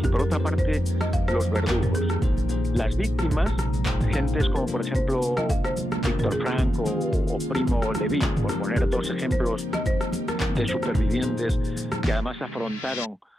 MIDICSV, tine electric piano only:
0, 0, Header, 1, 2, 480
1, 0, Start_track
1, 0, Tempo, 545455
1, 34, Time_signature, 4, 2, 24, 8
1, 11495, End_track
2, 0, Start_track
2, 0, Title_t, "Tine electric piano"
2, 0, Program_c, 0, 4
2, 0, Control_c, 0, 64, 127
2, 0, Note_on_c, 0, 53, 94
2, 0, Note_on_c, 0, 60, 88
2, 0, Note_on_c, 0, 63, 88
2, 0, Note_on_c, 0, 67, 88
2, 0, Note_on_c, 0, 70, 103
2, 185, Note_off_c, 0, 53, 0
2, 188, Note_off_c, 0, 60, 0
2, 191, Note_off_c, 0, 63, 0
2, 194, Note_off_c, 0, 67, 0
2, 197, Note_off_c, 0, 70, 0
2, 270, Note_on_c, 0, 53, 66
2, 275, Note_on_c, 0, 60, 63
2, 281, Note_on_c, 0, 63, 62
2, 287, Note_on_c, 0, 67, 63
2, 293, Note_on_c, 0, 71, 61
2, 347, Note_off_c, 0, 71, 0
2, 351, Note_on_c, 0, 72, 76
2, 1045, Note_off_c, 0, 53, 0
2, 1048, Note_off_c, 0, 60, 0
2, 1050, Note_off_c, 0, 63, 0
2, 1053, Note_off_c, 0, 67, 0
2, 1085, Note_off_c, 0, 72, 0
2, 1469, Note_on_c, 0, 53, 67
2, 1475, Note_on_c, 0, 60, 62
2, 1481, Note_on_c, 0, 63, 61
2, 1486, Note_on_c, 0, 67, 64
2, 1493, Note_on_c, 0, 70, 75
2, 1865, Note_off_c, 0, 53, 0
2, 1868, Note_off_c, 0, 60, 0
2, 1871, Note_off_c, 0, 63, 0
2, 1874, Note_off_c, 0, 67, 0
2, 1877, Note_off_c, 0, 70, 0
2, 1948, Note_on_c, 0, 46, 71
2, 1954, Note_on_c, 0, 58, 68
2, 1961, Note_on_c, 0, 63, 70
2, 1964, Control_c, 0, 64, 0
2, 1967, Note_on_c, 0, 68, 67
2, 1972, Note_on_c, 0, 72, 81
2, 2095, Control_c, 0, 64, 127
2, 2148, Note_off_c, 0, 46, 0
2, 2151, Note_off_c, 0, 58, 0
2, 2154, Note_off_c, 0, 63, 0
2, 2157, Note_off_c, 0, 68, 0
2, 2160, Note_off_c, 0, 72, 0
2, 2190, Note_on_c, 0, 46, 70
2, 2196, Note_on_c, 0, 58, 63
2, 2202, Note_on_c, 0, 63, 65
2, 2207, Note_on_c, 0, 68, 62
2, 2213, Note_on_c, 0, 72, 72
2, 2965, Note_off_c, 0, 46, 0
2, 2968, Note_off_c, 0, 58, 0
2, 2971, Note_off_c, 0, 63, 0
2, 2973, Note_off_c, 0, 68, 0
2, 2977, Note_off_c, 0, 72, 0
2, 3161, Note_on_c, 0, 82, 68
2, 3381, Note_off_c, 0, 82, 0
2, 3391, Note_on_c, 0, 46, 81
2, 3397, Note_on_c, 0, 58, 69
2, 3402, Note_on_c, 0, 63, 70
2, 3402, Note_on_c, 0, 79, 71
2, 3408, Note_on_c, 0, 68, 69
2, 3414, Note_on_c, 0, 72, 87
2, 3622, Note_off_c, 0, 79, 0
2, 3640, Note_on_c, 0, 77, 71
2, 3786, Note_off_c, 0, 46, 0
2, 3789, Note_off_c, 0, 58, 0
2, 3792, Note_off_c, 0, 63, 0
2, 3795, Note_off_c, 0, 68, 0
2, 3798, Note_off_c, 0, 72, 0
2, 3860, Note_off_c, 0, 77, 0
2, 3869, Note_on_c, 0, 48, 73
2, 3875, Note_on_c, 0, 58, 66
2, 3880, Note_on_c, 0, 62, 68
2, 3886, Control_c, 0, 64, 0
2, 3886, Note_on_c, 0, 65, 66
2, 3892, Note_on_c, 0, 72, 85
2, 4019, Control_c, 0, 64, 127
2, 4068, Note_off_c, 0, 48, 0
2, 4071, Note_off_c, 0, 58, 0
2, 4074, Note_off_c, 0, 62, 0
2, 4077, Note_off_c, 0, 65, 0
2, 4080, Note_off_c, 0, 72, 0
2, 4109, Note_on_c, 0, 48, 67
2, 4115, Note_on_c, 0, 58, 63
2, 4121, Note_on_c, 0, 62, 61
2, 4127, Note_on_c, 0, 65, 61
2, 4133, Note_on_c, 0, 69, 61
2, 4187, Note_off_c, 0, 69, 0
2, 4189, Note_on_c, 0, 70, 76
2, 4885, Note_off_c, 0, 48, 0
2, 4888, Note_off_c, 0, 58, 0
2, 4890, Note_off_c, 0, 62, 0
2, 4893, Note_off_c, 0, 65, 0
2, 4925, Note_off_c, 0, 70, 0
2, 5309, Note_on_c, 0, 48, 67
2, 5315, Note_on_c, 0, 58, 61
2, 5320, Note_on_c, 0, 62, 60
2, 5326, Note_on_c, 0, 65, 61
2, 5332, Note_on_c, 0, 66, 59
2, 5386, Note_off_c, 0, 66, 0
2, 5390, Note_on_c, 0, 67, 76
2, 5705, Note_off_c, 0, 48, 0
2, 5708, Note_off_c, 0, 58, 0
2, 5711, Note_off_c, 0, 62, 0
2, 5714, Note_off_c, 0, 65, 0
2, 5746, Note_off_c, 0, 67, 0
2, 5789, Note_on_c, 0, 51, 74
2, 5795, Note_on_c, 0, 58, 66
2, 5801, Note_on_c, 0, 61, 65
2, 5805, Control_c, 0, 64, 0
2, 5807, Note_on_c, 0, 65, 65
2, 5813, Note_on_c, 0, 68, 81
2, 5970, Control_c, 0, 64, 127
2, 5989, Note_off_c, 0, 51, 0
2, 5991, Note_off_c, 0, 58, 0
2, 5994, Note_off_c, 0, 61, 0
2, 5997, Note_off_c, 0, 65, 0
2, 6000, Note_off_c, 0, 68, 0
2, 6028, Note_on_c, 0, 51, 71
2, 6035, Note_on_c, 0, 58, 65
2, 6040, Note_on_c, 0, 61, 65
2, 6046, Note_on_c, 0, 65, 64
2, 6051, Note_on_c, 0, 68, 80
2, 6804, Note_off_c, 0, 51, 0
2, 6807, Note_off_c, 0, 58, 0
2, 6810, Note_off_c, 0, 61, 0
2, 6813, Note_off_c, 0, 65, 0
2, 6816, Note_off_c, 0, 68, 0
2, 7230, Note_on_c, 0, 51, 80
2, 7236, Note_on_c, 0, 58, 70
2, 7241, Note_on_c, 0, 61, 77
2, 7247, Note_on_c, 0, 65, 74
2, 7254, Note_on_c, 0, 68, 94
2, 7470, Note_on_c, 0, 53, 97
2, 7472, Note_off_c, 0, 51, 0
2, 7475, Note_off_c, 0, 58, 0
2, 7475, Note_on_c, 0, 60, 92
2, 7478, Note_off_c, 0, 61, 0
2, 7481, Note_off_c, 0, 65, 0
2, 7482, Note_on_c, 0, 63, 88
2, 7484, Note_off_c, 0, 68, 0
2, 7487, Control_c, 0, 64, 0
2, 7487, Note_on_c, 0, 67, 87
2, 7494, Note_on_c, 0, 70, 104
2, 7628, Control_c, 0, 64, 127
2, 7866, Note_off_c, 0, 53, 0
2, 7868, Note_off_c, 0, 60, 0
2, 7872, Note_off_c, 0, 63, 0
2, 7874, Note_off_c, 0, 67, 0
2, 7878, Note_off_c, 0, 70, 0
2, 7949, Note_on_c, 0, 53, 69
2, 7956, Note_on_c, 0, 60, 64
2, 7961, Note_on_c, 0, 63, 65
2, 7967, Note_on_c, 0, 67, 65
2, 7973, Note_on_c, 0, 72, 76
2, 8725, Note_off_c, 0, 53, 0
2, 8728, Note_off_c, 0, 60, 0
2, 8731, Note_off_c, 0, 63, 0
2, 8733, Note_off_c, 0, 67, 0
2, 8736, Note_off_c, 0, 72, 0
2, 9150, Note_on_c, 0, 53, 70
2, 9156, Note_on_c, 0, 60, 64
2, 9162, Note_on_c, 0, 63, 63
2, 9168, Note_on_c, 0, 67, 62
2, 9173, Note_on_c, 0, 70, 74
2, 9546, Note_off_c, 0, 53, 0
2, 9549, Note_off_c, 0, 60, 0
2, 9552, Note_off_c, 0, 63, 0
2, 9555, Note_off_c, 0, 67, 0
2, 9557, Note_off_c, 0, 70, 0
2, 9629, Note_on_c, 0, 46, 76
2, 9636, Note_on_c, 0, 58, 67
2, 9641, Note_on_c, 0, 63, 72
2, 9644, Control_c, 0, 64, 0
2, 9647, Note_on_c, 0, 68, 70
2, 9652, Note_on_c, 0, 72, 85
2, 9778, Control_c, 0, 64, 127
2, 9829, Note_off_c, 0, 46, 0
2, 9832, Note_off_c, 0, 58, 0
2, 9835, Note_off_c, 0, 63, 0
2, 9837, Note_off_c, 0, 68, 0
2, 9840, Note_off_c, 0, 72, 0
2, 9869, Note_on_c, 0, 46, 67
2, 9874, Note_on_c, 0, 58, 63
2, 9880, Note_on_c, 0, 63, 62
2, 9886, Note_on_c, 0, 68, 65
2, 9892, Note_on_c, 0, 72, 78
2, 10592, Note_off_c, 0, 46, 0
2, 10594, Note_off_c, 0, 58, 0
2, 10597, Note_off_c, 0, 63, 0
2, 10600, Note_off_c, 0, 68, 0
2, 10603, Note_off_c, 0, 72, 0
2, 10604, Control_c, 0, 64, 0
2, 11495, End_track
0, 0, End_of_file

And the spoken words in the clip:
y por otra parte los verdugos. Las víctimas, gentes como por ejemplo Víctor Frank o, Primo Levi, por poner dos ejemplos de supervivientes que además afrontaron